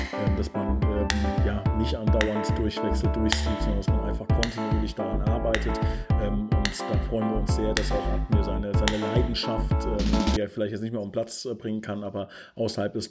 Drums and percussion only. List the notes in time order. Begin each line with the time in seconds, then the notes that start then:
0.27 kick
0.82 kick
1.10 finger snap
1.38 kick
1.66 kick
2.07 kick
2.21 finger snap
2.49 kick
3.04 kick
3.32 finger snap
3.88 kick
4.30 kick
4.43 finger snap
4.71 kick
5.27 kick
5.55 finger snap
5.82 kick
6.10 kick
6.52 kick
6.65 finger snap
6.94 kick
7.49 kick
7.77 finger snap
8.32 kick
8.74 kick
8.88 finger snap
9.16 kick
9.71 kick
9.99 snare
10.06 snare
10.13 snare
10.20 snare
10.27 snare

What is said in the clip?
ähm, dass man ähm, ja nicht andauernd durchwechselt, durchstiebt, sondern dass man einfach kontinuierlich daran arbeitet ähm, und da freuen wir uns sehr sehr, dass auch Admir seine, seine Leidenschaft, ähm, die er vielleicht jetzt nicht mehr auf den Platz äh, bringen kann, aber außerhalb des